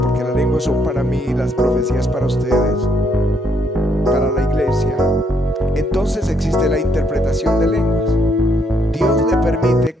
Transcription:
0.00 0.17 B1 loud
0.00 0.62 B2 medium
0.00 0.90 F#4 medium
0.00 0.90 A#4 medium
0.00 0.90 B4 medium
0.00 0.91 D#5 loud
0.00 2.54 A#5 medium
0.35 0.57 B1 loud
0.65 0.88 B1 loud
0.96 1.19 B1 loud
1.27 1.50 B1 loud
1.58 1.81 A#1 medium
1.58 2.46 F#4 medium
1.58 2.46 A#4 medium
1.58 2.47 B4 medium
1.58 2.47 D#5 medium
1.90 2.12 B1 loud
2.21 2.43 B1 medium
2.51 2.74 G#1 loud
2.51 3.40 G#2 medium
2.51 3.68 F#4 medium
2.51 3.69 G#4 medium
2.51 3.69 B4 medium
2.51 3.69 D#5 medium
2.83 3.05 G#1 medium
3.14 3.36 G#1 loud
3.44 3.67 G#1 medium
3.75 4.08 G#1 loud
4.06 4.28 B1 medium
4.06 4.94 F#4 medium
4.06 4.94 G#4 medium
4.06 4.94 B4 medium
4.06 4.94 D#5 medium
4.37 4.59 G#1 medium
4.37 4.66 F#5 medium
4.68 4.90 G#1 medium
4.68 4.97 A#5 medium
4.98 5.21 F#1 loud
4.98 6.16 F#4 medium
4.98 6.16 A#4 medium
4.98 6.16 C#5 medium
4.98 6.17 E5 medium
5.29 5.52 F#1 loud
5.60 5.83 F#1 loud
5.91 6.14 F#1 loud
6.22 6.55 F#1 loud
6.53 6.76 A#1 medium
6.53 7.41 F#4 medium
6.53 7.41 A#4 medium
6.53 7.42 C#5 medium
6.53 7.42 E5 medium
6.84 7.06 F#1 medium
7.15 7.37 F#1 medium
7.46 7.68 A1 loud
7.46 8.35 A2 medium
7.46 8.63 E4 medium
7.46 8.64 A4 medium
7.46 8.64 C#5 medium
7.46 8.64 E5 medium
7.77 7.99 A1 loud
8.08 8.30 A1 loud
8.39 8.61 A1 loud
8.70 8.92 A1 loud
9.01 9.23 C#2 medium
9.01 9.63 E4 medium
9.01 9.63 A4 medium
9.01 9.63 C#5 medium
9.01 9.08 D#5 medium
9.01 9.17 B5 medium
9.08 9.66 E5 medium
9.19 9.31 A5 medium
9.31 9.54 A1 medium
9.31 9.87 F#5 medium
9.62 9.87 B1 loud
9.62 9.87 B2 medium
9.62 9.87 F#4 medium
9.62 9.87 A#4 medium
9.62 9.87 B4 medium
9.62 9.87 D#5 loud

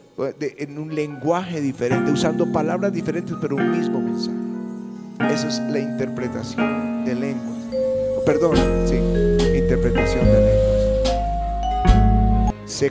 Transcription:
1.91 5.19 C3 soft
1.91 3.56 G3 soft
1.91 3.59 A#3 soft
1.91 3.59 F4 soft
3.58 5.22 G3 soft
3.58 5.19 A#3 soft
3.58 5.22 F4 soft
5.20 8.54 C3 soft
5.20 6.57 A#3 soft
5.20 6.58 D#4 soft
5.20 6.60 G#4 soft
6.58 8.53 A#3 soft
6.58 8.54 D#4 soft
6.58 8.55 G#4 soft
7.72 8.29 C5 medium
8.31 9.15 A#4 medium
8.52 10.17 F1 medium
8.52 11.84 F3 soft
8.52 9.94 C4 soft
8.52 brush sweep soft
8.52 snare soft
8.57 9.96 D#4 soft
8.57 9.97 G#4 soft
9.15 9.41 G#4 medium
9.39 snare soft
9.39 hi-hat pedal soft
9.44 10.21 A#4 medium
9.95 11.88 C4 soft
9.95 11.89 D#4 soft
9.95 11.89 G#4 soft
10.21 11.83 G#1 medium
10.21 11.09 C5 medium
10.21 brush sweep soft
11.04 11.63 F5 medium
11.04 snare soft
11.04 hi-hat pedal soft
11.63 12.47 F#5 medium
11.85 12.50 G#1 medium
11.85 12.50 F#3 soft
11.85 12.50 A3 soft
11.85 brush sweep soft
11.85 snare soft

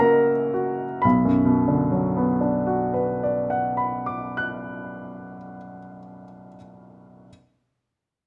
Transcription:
0.00 1.06 C#3 soft
0.00 1.07 A#3 soft
0.00 0.54 F#4 soft
0.00 1.00 A#4 soft
0.00 1.07 C#5 medium
0.00 1.07 E5 medium
0.00 1.04 A#5 medium
0.00 1.06 C#6 medium
0.00 1.07 E6 medium
0.54 1.05 F#4 soft
1.02 5.36 B1 soft
1.02 3.76 B5 soft
1.25 5.56 F#2 soft
1.45 5.76 B2 soft
1.68 5.99 D3 soft
1.92 6.23 F#3 soft
2.17 6.48 B3 soft
2.41 6.56 D4 soft
2.67 6.56 F#4 soft
2.94 6.56 B4 soft
3.23 6.57 D5 soft
3.50 6.56 F#5 soft
3.77 6.55 B5 soft
4.06 6.55 D6 soft
4.37 6.56 F#6 soft

